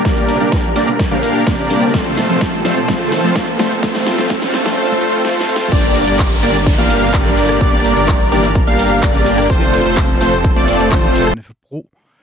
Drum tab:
CC |------------------------------------------------|------------------------------------------------|------------------------------------------------|x-----------------------------------------------|
HH |x--x--o--x--x--x--o--x--x--x--o--x--x--x--o--x--|x--x--o--x--x--o--o--x--x--x--o--x--x--x--o--x--|x--x--o--x--x--x--o--x--------------------------|x--x--o--x--x--x--o--x--x--x--o--x--x--x--o--x--|
SH |x-----x--x--x--x--x--x--x-----x--x--x--x--x--x--|x-----x--x--x--x--x--x--x-----x--x--x--x--x--x--|x-----x--x--x--x--x--x--------------------------|x--x--x--x--x--x--x--x--x--x--x--x--x--x--x--x--|
CP |------------------------------------------------|------------------------------------------------|------------------------------------------------|------------x-----------------------x-----------|
SD |o-----------o-----------o-----------o-----------|o-----o-----o-----o-----o-----o-----o-----o-----|o--o--o--o--o--o--o--o--------------o---o---o---|---------------------------------------------r--|
BD |o-----------o-----------o-----------o-----------|o-----------o-----------o-----------o-----------|o-----------o-----------------------------------|o-----------o-----------o-----------o-----------|

CC |------------------------------------------------|------------------------------------------------|
HH |x--x--o--x--x--o--o--x--x--x--o--x--x--x--o--x--|x--x--o--x--x--x--o--x--x--x--o--x--x--x--o--x--|
SH |x--x--x--x--x--x--x--x--x--x--x--x--x--x--x--x--|x--x--x--x--x--x--x--x--x--x--x--x--x--x--x--x--|
CP |------------x-----------------------x-----------|------------x-----------------------x-----------|
SD |---------------------------------------------r--|---------------------------------------------r--|
BD |o-----------o-----------o-----------o-----------|o-----------o-----------o-----------o-----------|